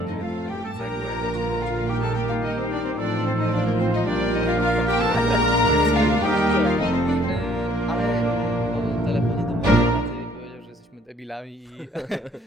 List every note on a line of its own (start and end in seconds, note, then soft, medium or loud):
0.00 0.58 F1 medium
0.00 0.23 G2 soft
0.00 0.21 F3 soft
0.00 0.20 A3 soft
0.00 0.20 C4 soft
0.00 0.21 C4 soft
0.00 0.21 A4 soft
0.00 0.46 A4 medium
0.08 0.14 D#4 soft
0.08 0.21 D#4 soft
0.08 0.22 D#5 medium
0.08 0.14 D#5 medium
0.21 0.49 A2 soft
0.21 0.50 F3 soft
0.21 0.57 A3 soft
0.21 0.57 C4 soft
0.21 0.50 C4 soft
0.21 0.52 F4 medium
0.21 0.50 F4 medium
0.21 0.50 A4 soft
0.21 0.49 F5 medium
0.21 0.28 F5 medium
0.49 0.55 A2 medium
0.49 0.64 G4 medium
0.49 0.63 G5 medium
0.49 0.64 G5 medium
0.64 0.78 G2 soft
0.64 0.71 A4 medium
0.64 0.79 A4 soft
0.64 0.70 A5 medium
0.64 0.79 A5 medium
0.78 2.94 A#1 medium
0.78 2.94 A#2 medium
0.78 1.85 F3 soft
0.78 1.04 G3 medium
0.78 1.84 D4 soft
0.78 1.30 D4 soft
0.78 1.36 G4 medium
0.78 1.59 A#4 medium
0.78 2.94 A#4 medium
0.78 1.60 A#4 medium
0.78 1.60 A#5 medium
0.78 1.61 A#5 medium
1.06 1.34 F3 medium
1.33 1.88 D3 medium
1.33 1.88 F4 soft
1.33 1.91 F4 soft
1.61 1.89 F4 medium
1.61 1.88 F4 medium
1.61 1.89 F5 medium
1.87 2.98 D#3 medium
1.87 2.98 G3 medium
1.87 4.06 D#4 medium
1.87 2.41 D#4 medium
1.87 2.03 G4 medium
1.87 2.05 G4 medium
1.87 3.00 G4 medium
1.87 2.02 G5 medium
2.01 2.15 A4 medium
2.01 2.18 A4 medium
2.01 2.16 A5 medium
2.15 2.30 G4 medium
2.15 2.34 G4 medium
2.15 2.21 G5 medium
2.15 2.30 G5 medium
2.29 2.35 F4 medium
2.29 2.47 F4 medium
2.29 2.35 F5 medium
2.29 2.44 F5 medium
2.42 2.96 D#4 medium
2.42 2.57 D#4 medium
2.42 2.56 D#5 medium
2.42 2.51 D#5 medium
2.57 2.70 C4 medium
2.57 2.64 C4 medium
2.57 2.71 C5 medium
2.70 2.84 D4 medium
2.70 2.78 D4 medium
2.70 2.84 D5 medium
2.70 2.78 D5 medium
2.84 2.89 C4 medium
2.84 2.90 C4 medium
2.84 2.91 C5 medium
2.84 2.92 C5 medium
2.96 4.04 A1 medium
2.96 4.04 A2 medium
2.96 3.50 F3 medium
2.96 5.14 F3 medium
2.96 3.51 C4 medium
2.96 3.24 D4 medium
2.96 3.25 D4 medium
2.96 3.52 A4 medium
2.96 4.04 C5 medium
2.96 3.25 D5 medium
3.24 3.38 C4 medium
3.24 3.31 C4 medium
3.24 3.32 C5 medium
3.38 3.44 D#4 medium
3.38 3.52 D#4 medium
3.38 3.52 D#5 medium
3.38 3.45 D#5 medium
3.50 4.05 F3 medium
3.50 3.65 D4 medium
3.50 3.66 D4 medium
3.50 4.60 F4 medium
3.50 4.06 F4 medium
3.50 3.66 D5 medium
3.50 3.59 D5 medium
3.66 3.79 A#3 medium
3.66 3.72 A#3 medium
3.66 3.79 A#4 medium
3.66 3.72 A#4 medium
3.79 3.95 C4 medium
3.79 3.93 C4 medium
3.79 3.93 C5 medium
3.79 3.86 C5 medium
3.92 4.06 D#4 medium
3.92 4.06 D#5 medium
3.92 3.99 D#5 medium
4.05 5.12 A#1 medium
4.05 5.11 A#2 medium
4.05 4.58 G3 medium
4.05 4.33 D4 medium
4.05 5.11 D4 medium
4.05 4.59 G4 medium
4.05 5.12 A#4 medium
4.05 4.34 D5 medium
4.05 4.34 D5 loud
4.33 4.46 D#4 medium
4.33 4.47 D#4 medium
4.33 4.47 D#5 medium
4.33 4.48 D#5 loud
4.47 4.59 F4 medium
4.47 4.54 F4 medium
4.47 4.60 F5 medium
4.47 4.54 F5 medium
4.59 5.14 F3 medium
4.59 5.12 D4 medium
4.59 5.15 F4 medium
4.59 4.68 F4 medium
4.59 4.87 F4 medium
4.59 4.67 F5 medium
4.59 4.87 F5 loud
4.87 5.00 G4 medium
4.87 5.02 G4 loud
4.87 5.00 G5 loud
4.87 5.01 G5 loud
5.00 5.14 A4 medium
5.00 5.13 A4 loud
5.00 5.14 A5 loud
5.00 5.15 A5 loud
5.12 5.64 A#1 medium
5.12 5.64 A#2 medium
5.12 5.91 A#2 medium
5.12 6.18 G#3 medium
5.12 6.19 G#3 medium
5.12 6.18 D4 medium
5.12 6.19 D4 medium
5.12 5.44 G4 medium
5.12 5.79 A#4 loud
5.12 6.19 A#4 medium
5.12 5.94 A#4 loud
5.12 5.95 A#5 loud
5.12 5.94 A#5 loud
5.42 5.71 F4 medium
5.67 6.23 D2 medium
5.67 6.25 D4 medium
5.95 6.08 F4 medium
5.95 6.23 F4 medium
5.95 6.23 F5 loud
6.21 6.77 D#2 medium
6.21 6.78 D#2 medium
6.21 6.78 G3 medium
6.21 6.77 G3 medium
6.21 6.78 D#4 medium
6.21 6.79 D#4 medium
6.21 7.07 D#4 medium
6.21 6.49 G4 medium
6.21 6.51 G4 loud
6.21 6.78 A#4 medium
6.21 6.28 G5 medium
6.21 6.50 G5 loud
6.50 6.64 G4 medium
6.50 6.69 G4 medium
6.50 6.56 G5 medium
6.50 6.56 G5 loud
6.65 6.79 F4 medium
6.65 6.81 F4 medium
6.65 6.71 F5 medium
6.65 6.79 F5 medium
6.77 7.35 F1 medium
6.77 7.35 F2 medium
6.77 7.34 F3 medium
6.77 7.34 A3 medium
6.77 7.35 C4 medium
6.77 6.92 D#4 medium
6.77 6.96 D#4 medium
6.77 7.35 A4 medium
6.77 6.92 D#5 medium
6.77 6.93 D#5 loud
6.92 6.99 C4 medium
6.92 7.08 C4 medium
6.92 7.07 C5 medium
6.92 6.99 C5 medium
7.06 7.21 D4 medium
7.06 7.15 D4 medium
7.06 7.12 D5 medium
7.06 7.14 D5 medium
7.20 7.38 C4 medium
7.20 7.28 C4 medium
7.20 7.34 C5 medium
7.20 7.28 C5 medium
7.34 9.44 A#1 medium
7.34 7.42 A#2 soft
7.34 9.44 A#2 medium
7.34 9.32 F3 medium
7.34 9.44 A#3 medium
7.34 9.37 A#3 medium
7.34 9.33 A#3 medium
7.34 9.44 D4 medium
7.34 9.33 D4 medium
7.34 9.33 F4 medium
7.34 9.36 A#4 medium
7.34 9.33 A#4 medium
7.34 9.37 A#4 medium
7.43 7.50 A#2 soft
7.51 7.57 A#2 soft
7.58 7.65 A#2 soft
7.66 7.73 A#2 soft
7.74 7.81 A#2 soft
7.82 7.89 A#2 soft
7.90 7.97 A#2 soft
7.90 8.80 D4 medium
7.98 8.04 A#2 soft
8.06 8.12 A#2 soft
8.13 8.20 A#2 soft
8.21 8.27 A#2 medium
8.28 8.34 A#2 medium
8.35 8.42 A#2 medium
8.43 8.50 A#2 medium
8.51 8.58 A#2 medium
8.59 8.65 A#2 medium
8.66 8.73 A#2 medium
8.74 8.82 A#2 medium
8.78 9.09 A3 medium
8.83 8.90 A#2 medium
8.91 8.97 A#2 medium
8.98 9.05 A#2 medium
9.06 9.13 A#2 medium
9.06 9.36 A#3 medium
9.14 9.21 A#2 medium
9.22 9.29 A#2 medium
9.30 9.37 A#2 medium
9.36 9.45 A#2 medium
9.36 9.52 A#3 medium
9.46 9.53 A#2 loud
9.50 9.61 A#2 loud
9.50 9.65 A3 medium
9.64 9.96 A#1 loud
9.64 9.91 A#2 loud
9.64 9.96 A#2 medium
9.64 9.89 F3 medium
9.64 9.96 A#3 medium
9.64 9.97 A#3 medium
9.64 9.96 D4 medium
9.64 9.88 D4 medium
9.64 9.89 D4 medium
9.64 9.89 A#4 medium
9.64 9.97 A#4 loud
9.64 9.89 A#4 medium
9.64 9.96 A#5 medium